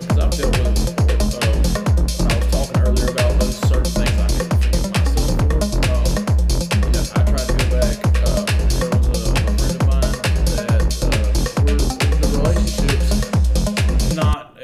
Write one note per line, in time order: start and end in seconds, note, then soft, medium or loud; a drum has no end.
0.10 0.16 G#3 loud
0.10 kick loud
0.10 closed hi-hat medium
0.10 tambourine soft
0.21 0.29 F1 loud
0.21 closed hi-hat medium
0.32 0.41 F3 medium
0.32 open hi-hat loud
0.32 tambourine medium
0.43 0.60 F1 medium
0.43 cross-stick medium
0.43 closed hi-hat medium
0.43 tambourine soft
0.54 0.63 F3 medium
0.54 kick loud
0.54 clap loud
0.54 closed hi-hat medium
0.54 tambourine soft
0.65 0.71 G#3 loud
0.65 closed hi-hat medium
0.65 tambourine soft
0.76 0.84 F1 medium
0.76 open hi-hat loud
0.76 tambourine medium
0.87 0.96 F3 medium
0.87 closed hi-hat medium
0.87 tambourine soft
0.98 kick loud
0.98 closed hi-hat medium
0.98 tambourine soft
1.09 1.18 F3 medium
1.09 cross-stick medium
1.09 clap soft
1.09 closed hi-hat medium
1.20 1.28 F1 medium
1.20 1.26 G#3 loud
1.20 open hi-hat loud
1.20 tambourine medium
1.31 closed hi-hat medium
1.31 tambourine soft
1.42 1.51 F3 medium
1.42 kick loud
1.42 clap loud
1.42 closed hi-hat medium
1.42 tambourine soft
1.53 1.62 G#1 loud
1.53 closed hi-hat medium
1.53 tambourine soft
1.64 1.73 F1 medium
1.64 1.73 F3 medium
1.64 open hi-hat loud
1.64 tambourine medium
1.75 1.81 G#3 loud
1.75 cross-stick loud
1.75 closed hi-hat medium
1.75 tambourine soft
1.86 kick loud
1.86 closed hi-hat medium
1.86 tambourine soft
1.97 2.06 F1 loud
1.97 2.06 F3 medium
1.97 closed hi-hat medium
2.08 open hi-hat loud
2.08 tambourine medium
2.19 2.36 F1 medium
2.19 2.29 F3 medium
2.19 closed hi-hat medium
2.19 tambourine soft
2.30 2.37 G#3 loud
2.30 kick loud
2.30 clap loud
2.30 closed hi-hat medium
2.30 tambourine soft
2.41 cross-stick loud
2.41 closed hi-hat medium
2.41 tambourine soft
2.52 2.61 F1 medium
2.52 2.62 F3 medium
2.52 open hi-hat loud
2.52 tambourine medium
2.64 closed hi-hat medium
2.64 tambourine soft
2.74 2.84 F3 medium
2.74 kick loud
2.74 closed hi-hat medium
2.74 tambourine soft
2.86 2.92 G#3 loud
2.86 closed hi-hat medium
2.97 3.05 F1 medium
2.97 open hi-hat loud
2.97 tambourine medium
3.08 3.17 F3 medium
3.08 cross-stick loud
3.08 closed hi-hat medium
3.08 tambourine soft
3.19 kick loud
3.19 clap loud
3.19 closed hi-hat medium
3.19 tambourine soft
3.30 3.38 G#1 loud
3.30 3.39 F3 medium
3.30 closed hi-hat medium
3.30 tambourine soft
3.41 3.49 F1 medium
3.41 3.47 G#3 loud
3.41 open hi-hat loud
3.41 tambourine medium
3.52 closed hi-hat medium
3.52 tambourine soft
3.63 3.72 F3 medium
3.63 kick loud
3.63 closed hi-hat medium
3.63 tambourine soft
3.74 3.82 F1 loud
3.74 cross-stick loud
3.74 closed hi-hat medium
3.85 3.94 F3 medium
3.85 open hi-hat loud
3.85 tambourine medium
3.96 4.13 F1 medium
3.96 4.02 G#3 loud
3.96 closed hi-hat medium
3.96 tambourine soft
4.07 kick loud
4.07 clap loud
4.07 closed hi-hat medium
4.07 tambourine soft
4.18 4.27 F3 medium
4.18 closed hi-hat medium
4.18 tambourine soft
4.29 4.37 F1 medium
4.29 open hi-hat loud
4.29 tambourine medium
4.40 4.49 F3 medium
4.40 cross-stick loud
4.40 closed hi-hat medium
4.40 tambourine soft
4.51 4.57 G#3 loud
4.51 kick loud
4.51 closed hi-hat medium
4.51 tambourine soft
4.62 clap soft
4.62 closed hi-hat medium
4.73 4.81 F1 medium
4.73 4.79 F3 medium
4.73 open hi-hat loud
4.73 tambourine medium
4.84 4.88 G3 medium
4.84 closed hi-hat medium
4.84 tambourine soft
4.95 5.04 F3 medium
4.95 kick loud
4.95 clap loud
4.95 closed hi-hat medium
4.95 tambourine soft
5.06 5.12 C#4 medium
5.06 cross-stick medium
5.06 closed hi-hat medium
5.06 tambourine soft
5.17 5.26 F1 medium
5.17 5.21 C4 medium
5.17 open hi-hat loud
5.17 tambourine medium
5.28 5.45 D#1 medium
5.28 5.34 F3 medium
5.28 closed hi-hat medium
5.28 tambourine soft
5.39 kick loud
5.39 closed hi-hat medium
5.39 tambourine soft
5.50 5.59 F1 loud
5.50 5.59 F3 medium
5.50 cross-stick loud
5.50 closed hi-hat medium
5.61 5.67 G#3 loud
5.61 open hi-hat loud
5.61 tambourine medium
5.72 5.89 F1 medium
5.72 closed hi-hat medium
5.72 tambourine soft
5.83 5.92 F3 medium
5.83 kick loud
5.83 clap loud
5.83 closed hi-hat medium
5.83 tambourine soft
5.94 closed hi-hat medium
5.94 tambourine soft
6.05 6.14 F1 medium
6.05 6.15 F3 medium
6.05 open hi-hat loud
6.05 tambourine medium
6.16 6.23 G#3 loud
6.16 cross-stick loud
6.16 closed hi-hat medium
6.16 tambourine soft
6.27 kick loud
6.27 closed hi-hat medium
6.27 tambourine soft
6.39 6.48 F3 medium
6.39 closed hi-hat medium
6.50 6.58 F1 medium
6.50 open hi-hat loud
6.50 tambourine medium
6.61 6.70 F3 medium
6.61 closed hi-hat medium
6.61 tambourine soft
6.72 6.78 G#3 loud
6.72 kick loud
6.72 clap loud
6.72 closed hi-hat medium
6.72 tambourine soft
6.83 6.91 G#1 loud
6.83 cross-stick loud
6.83 closed hi-hat medium
6.83 tambourine soft
6.94 7.02 F1 medium
6.94 7.03 F3 medium
6.94 open hi-hat loud
6.94 tambourine medium
7.05 closed hi-hat medium
7.05 tambourine soft
7.16 7.25 F3 medium
7.16 kick loud
7.16 closed hi-hat medium
7.16 tambourine soft
7.27 7.35 F1 loud
7.27 7.33 G#3 loud
7.27 closed hi-hat medium
7.38 open hi-hat loud
7.38 tambourine medium
7.49 7.66 F1 medium
7.49 7.58 F3 medium
7.49 cross-stick medium
7.49 closed hi-hat medium
7.49 tambourine soft
7.60 kick loud
7.60 clap loud
7.60 closed hi-hat medium
7.60 tambourine soft
7.71 7.80 F3 medium
7.71 closed hi-hat medium
7.71 tambourine soft
7.82 7.90 F1 medium
7.82 7.88 G#3 loud
7.82 open hi-hat loud
7.82 tambourine medium
7.93 closed hi-hat medium
7.93 tambourine soft
8.04 8.13 F3 medium
8.04 kick loud
8.04 closed hi-hat medium
8.04 tambourine soft
8.15 cross-stick medium
8.15 clap soft
8.15 closed hi-hat medium
8.26 8.34 F1 medium
8.26 8.35 F3 medium
8.26 open hi-hat loud
8.26 tambourine medium
8.37 8.43 G#3 loud
8.37 closed hi-hat medium
8.37 tambourine soft
8.48 kick loud
8.48 clap loud
8.48 closed hi-hat medium
8.48 tambourine soft
8.59 8.67 G#1 loud
8.59 8.68 F3 medium
8.59 closed hi-hat medium
8.59 tambourine soft
8.70 8.79 F1 medium
8.70 open hi-hat loud
8.70 tambourine medium
8.81 8.90 F3 medium
8.81 cross-stick loud
8.81 closed hi-hat medium
8.81 tambourine soft
8.92 8.98 G#3 loud
8.92 kick loud
8.92 closed hi-hat medium
8.92 tambourine soft
9.03 9.12 F1 loud
9.03 closed hi-hat medium
9.14 9.23 F3 medium
9.14 open hi-hat loud
9.14 tambourine medium
9.25 9.42 F1 medium
9.25 closed hi-hat medium
9.25 tambourine soft
9.36 9.45 F3 medium
9.36 kick loud
9.36 clap loud
9.36 closed hi-hat medium
9.36 tambourine soft
9.47 9.53 G#3 loud
9.47 cross-stick medium
9.47 closed hi-hat medium
9.47 tambourine soft
9.58 9.67 F1 medium
9.58 open hi-hat loud
9.58 tambourine medium
9.69 9.79 F3 medium
9.69 closed hi-hat medium
9.69 tambourine soft
9.80 kick loud
9.80 closed hi-hat medium
9.80 tambourine soft
9.91 10.01 F3 medium
9.91 closed hi-hat medium
10.02 10.11 F1 medium
10.02 10.09 G#3 loud
10.02 open hi-hat loud
10.02 tambourine medium
10.13 cross-stick medium
10.13 closed hi-hat medium
10.13 tambourine soft
10.24 10.34 F3 medium
10.24 kick loud
10.24 clap loud
10.24 closed hi-hat medium
10.24 tambourine soft
10.36 10.44 G#1 loud
10.36 closed hi-hat medium
10.36 tambourine soft
10.47 10.55 F1 medium
10.47 10.56 F3 medium
10.47 open hi-hat loud
10.47 tambourine medium
10.58 10.64 G#3 loud
10.58 closed hi-hat medium
10.58 tambourine soft
10.69 kick loud
10.69 closed hi-hat medium
10.69 tambourine soft
10.80 10.88 F1 loud
10.80 10.89 F3 medium
10.80 cross-stick medium
10.80 closed hi-hat medium
10.80 tambourine soft
10.91 open hi-hat loud
10.91 tambourine medium
11.02 11.18 F1 medium
11.02 11.11 F3 medium
11.02 closed hi-hat medium
11.02 tambourine soft
11.13 11.19 G#3 loud
11.13 kick loud
11.13 clap loud
11.13 closed hi-hat medium
11.13 tambourine soft
11.24 closed hi-hat medium
11.24 tambourine soft
11.35 11.43 F1 medium
11.35 11.44 F3 medium
11.35 open hi-hat loud
11.35 tambourine medium
11.46 cross-stick medium
11.46 open hi-hat medium
11.46 tambourine soft
11.57 11.66 F3 medium
11.57 kick loud
11.57 closed hi-hat medium
11.57 tambourine soft
11.68 11.74 G#3 loud
11.68 clap soft
11.68 closed hi-hat medium
11.68 tambourine soft
11.79 11.87 F1 medium
11.79 open hi-hat loud
11.79 tambourine medium
11.90 11.94 C4 medium
11.90 closed hi-hat medium
11.90 tambourine soft
12.01 kick loud
12.01 clap loud
12.01 closed hi-hat medium
12.01 tambourine soft
12.12 12.16 D#3 medium
12.12 cross-stick medium
12.12 closed hi-hat medium
12.12 tambourine soft
12.23 12.31 F1 medium
12.23 12.32 F3 loud
12.23 open hi-hat loud
12.23 high tom medium
12.23 tambourine medium
12.34 12.51 D#1 medium
12.34 closed hi-hat medium
12.34 mid tom medium
12.34 tambourine soft
12.45 12.54 F3 medium
12.45 kick loud
12.45 closed hi-hat medium
12.45 ride medium
12.45 tambourine soft
12.45 crash medium
12.56 12.64 F1 loud
12.56 12.62 G#3 loud
12.56 cross-stick medium
12.56 closed hi-hat medium
12.56 ride medium
12.67 open hi-hat loud
12.67 ride medium
12.67 tambourine medium
12.78 12.95 F1 medium
12.78 12.87 F3 medium
12.78 closed hi-hat medium
12.78 ride medium
12.78 tambourine soft
12.89 kick loud
12.89 clap loud
12.89 closed hi-hat medium
12.89 ride medium
12.89 tambourine soft
13.00 13.09 F3 medium
13.00 closed hi-hat medium
13.00 ride medium
13.00 tambourine soft
13.11 13.20 F1 medium
13.11 13.17 G#3 loud
13.11 open hi-hat loud
13.11 ride medium
13.11 tambourine medium
13.22 cross-stick medium
13.22 closed hi-hat medium
13.22 ride medium
13.22 tambourine soft
13.33 13.42 F3 medium
13.33 kick loud
13.33 closed hi-hat medium
13.33 ride medium
13.33 tambourine soft
13.45 closed hi-hat medium
13.45 ride medium
13.55 13.64 F1 medium
13.55 13.65 F3 medium
13.55 open hi-hat loud
13.55 ride medium
13.55 tambourine medium
13.66 13.73 G#3 loud
13.66 closed hi-hat medium
13.66 ride medium
13.66 tambourine soft
13.77 kick loud
13.77 clap loud
13.77 closed hi-hat medium
13.77 ride medium
13.77 tambourine soft
13.88 13.97 G#1 loud
13.88 13.98 F3 medium
13.88 cross-stick medium
13.88 closed hi-hat medium
13.88 ride medium
13.88 tambourine soft
14.00 14.08 F1 medium
14.00 open hi-hat loud
14.00 ride medium
14.00 tambourine medium
14.11 14.20 F3 medium
14.11 closed hi-hat medium
14.11 ride medium
14.11 tambourine soft
14.22 14.28 G#3 loud
14.22 kick loud
14.22 closed hi-hat medium
14.22 ride medium
14.22 tambourine soft